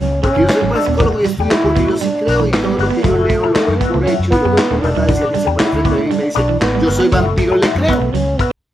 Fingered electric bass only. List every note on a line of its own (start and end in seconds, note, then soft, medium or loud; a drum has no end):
0.00 0.18 C#2 loud
0.36 0.47 F#1 medium
0.49 muted fingered electric bass stroke soft
0.62 0.72 A1 medium
0.87 1.00 D#1 medium
1.00 1.10 E1 loud
1.25 muted fingered electric bass stroke soft
1.38 1.49 E2 loud
1.51 muted fingered electric bass stroke soft
1.64 1.85 D2 medium
2.27 2.53 B1 medium
2.53 2.73 A1 medium
2.78 2.89 G1 medium
3.04 3.25 F#1 loud
3.43 muted fingered electric bass stroke soft
3.56 muted fingered electric bass stroke soft
3.68 3.78 F#2 medium
3.94 4.04 C#2 medium
4.19 4.29 F#2 loud
4.45 4.55 F#2 medium
4.70 4.81 D#1 medium
4.83 4.94 E1 loud
4.97 5.09 D#1 medium
5.09 5.19 E1 loud
5.35 muted fingered electric bass stroke soft
5.47 5.57 E2 loud
5.60 muted fingered electric bass stroke soft
5.72 5.93 D2 medium
6.36 6.57 B1 medium
6.61 6.82 A1 medium
6.87 6.97 G1 loud
7.12 7.33 F#1 loud
7.50 muted fingered electric bass stroke medium
7.63 muted fingered electric bass stroke soft
7.75 7.86 F#2 loud
8.00 8.11 B1 medium
8.13 8.34 C#2 medium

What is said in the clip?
Porque yo soy parapsicólogo y estudio porque yo sí creo y todo lo que yo leo lo doy por hecho y lo doy por verdad. Y si alguien se para enfrente de mí y me dice, yo soy vampiro, le creo.